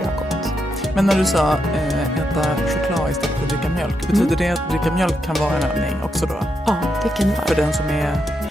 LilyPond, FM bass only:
\new Staff \with { instrumentName = "FM bass" } { \clef bass \time 4/4 \key cis \dorian \tempo 4 = 113 cis,8 r16 gis,,8 r16 cis,16 r16 cis,8 r16 cis,8 r16 cis,16 r16 | cis,8 r16 gis,,8 r16 cis,16 r16 gis,,8 r16 cis,8 r16 cis,16 r16 | cis,8 r16 gis,,8 r16 cis,16 r16 cis,8 r16 cis,8 r16 cis,16 r16 | cis,8 r16 gis,,8 r16 cis,16 r16 cis,8 r16 cis,8 r16 cis,16 r16 | }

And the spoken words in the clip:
det har gått. Men när du sa eh, äta choklad istället för att dricka mjölk, betyder Mm. det att dricka mjölk kan vara en övning också då? Ja, det kan det vara. För den som är